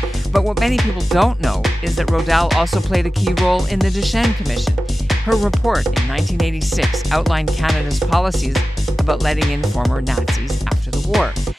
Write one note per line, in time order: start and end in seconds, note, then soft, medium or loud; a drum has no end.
0.03 high bongo medium
0.14 0.22 G1 loud
0.14 open hi-hat loud
0.25 0.32 G1 medium
0.25 closed hi-hat medium
0.35 kick loud
0.35 closed hi-hat medium
0.35 high bongo soft
0.46 closed hi-hat soft
0.57 0.65 G#1 medium
0.57 open hi-hat loud
0.57 high bongo medium
0.68 0.76 G#1 medium
0.68 closed hi-hat medium
0.79 kick loud
0.79 clap loud
0.79 closed hi-hat medium
0.89 high bongo soft
1.00 1.08 G#1 loud
1.00 open hi-hat loud
1.11 1.19 G#1 medium
1.11 closed hi-hat medium
1.11 high bongo medium
1.22 kick loud
1.22 closed hi-hat medium
1.43 1.51 G#1 medium
1.43 open hi-hat loud
1.43 high bongo soft
1.54 1.62 G#1 medium
1.54 closed hi-hat medium
1.65 kick loud
1.65 clap loud
1.65 closed hi-hat medium
1.65 high bongo medium
1.87 1.94 G#1 loud
1.87 open hi-hat loud
1.97 2.05 G#1 medium
1.97 closed hi-hat medium
1.97 high bongo soft
2.08 kick loud
2.08 closed hi-hat medium
2.19 clap soft
2.19 open hi-hat medium
2.19 high bongo medium
2.30 2.37 G#1 loud
2.30 open hi-hat loud
2.41 2.48 G#1 medium
2.41 closed hi-hat medium
2.51 kick loud
2.51 clap loud
2.51 closed hi-hat medium
2.51 high bongo soft
2.73 2.81 G#2 loud
2.73 open hi-hat loud
2.73 high bongo medium
2.84 2.91 G#1 medium
2.84 closed hi-hat medium
2.94 kick loud
2.94 closed hi-hat medium
3.05 high bongo soft
3.16 3.24 G#2 medium
3.16 open hi-hat loud
3.27 3.35 G#1 medium
3.27 closed hi-hat medium
3.27 high bongo medium
3.38 kick loud
3.38 clap loud
3.38 closed hi-hat medium
3.59 3.67 G#1 loud
3.59 open hi-hat loud
3.59 high bongo soft
3.70 3.78 D#1 medium
3.70 closed hi-hat medium
3.81 kick loud
3.81 closed hi-hat medium
3.81 crash medium
3.92 closed hi-hat soft
4.02 4.10 G1 loud
4.02 open hi-hat loud
4.02 high bongo soft
4.13 4.21 G1 medium
4.13 closed hi-hat medium
4.24 kick loud
4.24 clap loud
4.24 closed hi-hat medium
4.24 high bongo medium
4.46 4.53 G1 medium
4.46 open hi-hat loud
4.56 4.64 G1 medium
4.56 closed hi-hat medium
4.56 high bongo soft
4.67 kick loud
4.67 closed hi-hat medium
4.78 high bongo medium
4.89 4.96 G1 medium
4.89 open hi-hat loud
5.00 5.07 G1 medium
5.00 closed hi-hat medium
5.10 kick loud
5.10 clap loud
5.10 closed hi-hat medium
5.10 high bongo soft
5.32 5.40 G1 loud
5.32 open hi-hat loud
5.32 high bongo medium
5.43 5.50 G1 medium
5.43 closed hi-hat medium
5.54 kick loud
5.54 closed hi-hat medium
5.64 closed hi-hat soft
5.64 high bongo soft
5.75 5.83 G1 loud
5.75 open hi-hat loud
5.86 5.94 G1 medium
5.86 closed hi-hat medium
5.86 high bongo medium
5.97 kick loud
5.97 clap loud
5.97 closed hi-hat medium
6.18 6.26 G2 loud
6.18 open hi-hat loud
6.18 high bongo soft
6.29 6.37 G1 medium
6.29 closed hi-hat medium
6.40 kick loud
6.40 closed hi-hat medium
6.40 high bongo medium
6.61 6.69 G#1 medium
6.61 open hi-hat loud
6.72 6.80 G#1 medium
6.72 closed hi-hat medium
6.72 high bongo soft
6.83 kick loud
6.83 clap loud
6.83 closed hi-hat medium
6.94 high bongo medium
7.05 7.12 G1 loud
7.05 open hi-hat loud
7.15 7.23 G1 medium
7.15 closed hi-hat medium
7.26 kick loud
7.26 closed hi-hat medium
7.26 high bongo soft
7.37 closed hi-hat soft
7.48 7.55 G#1 loud
7.48 open hi-hat loud
7.48 high bongo medium
7.58 7.66 G#1 medium
7.58 closed hi-hat medium
7.69 kick loud
7.69 clap loud
7.69 closed hi-hat medium
7.80 high bongo soft
7.91 7.99 G#1 loud
7.91 open hi-hat loud
8.02 8.09 G#1 medium
8.02 closed hi-hat medium
8.02 high bongo medium
8.12 kick loud
8.12 closed hi-hat medium
8.34 8.42 G#1 loud
8.34 open hi-hat loud
8.34 high bongo soft
8.45 8.53 G#1 medium
8.45 closed hi-hat medium
8.56 kick loud
8.56 clap loud
8.56 closed hi-hat medium
8.56 high bongo medium
8.77 8.85 G#1 loud
8.77 open hi-hat loud
8.88 8.96 G#1 medium
8.88 closed hi-hat medium
8.88 high bongo soft
8.99 kick loud
8.99 closed hi-hat medium
9.10 closed hi-hat soft
9.10 high bongo medium
9.20 9.28 G#1 loud
9.20 open hi-hat loud
9.31 9.39 G#1 medium
9.31 closed hi-hat soft
9.42 kick loud
9.42 clap loud
9.42 closed hi-hat medium
9.42 high bongo soft
9.64 9.71 G#2 medium
9.64 open hi-hat loud
9.64 high bongo medium
9.74 9.82 G#1 medium
9.74 closed hi-hat medium
9.85 kick loud
9.85 closed hi-hat medium
9.96 high bongo soft
10.07 10.14 G#1 medium
10.07 open hi-hat loud
10.18 10.25 D#2 medium
10.18 closed hi-hat medium
10.18 high bongo medium
10.28 kick loud
10.28 clap loud
10.28 closed hi-hat medium
10.50 10.58 G#1 loud
10.50 open hi-hat loud
10.50 high bongo soft
10.61 10.68 G#1 medium
10.61 closed hi-hat medium
10.71 kick loud
10.71 closed hi-hat medium
10.71 ride medium
10.82 closed hi-hat soft
10.93 11.01 G1 loud
10.93 open hi-hat loud
10.93 ride medium
10.93 high bongo soft
11.04 11.12 G1 medium
11.04 closed hi-hat medium
11.15 kick loud
11.15 clap loud
11.15 closed hi-hat medium
11.15 ride medium
11.15 high bongo medium
11.36 11.44 G1 loud
11.36 open hi-hat loud
11.36 ride medium
11.47 11.54 G1 medium
11.47 closed hi-hat medium
11.47 high bongo soft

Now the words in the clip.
But what many people don't know is that Rodal also played a key role in the Deschênes Commission. Her report in 1986 outlined Canada's policies about letting in former Nazis after the war.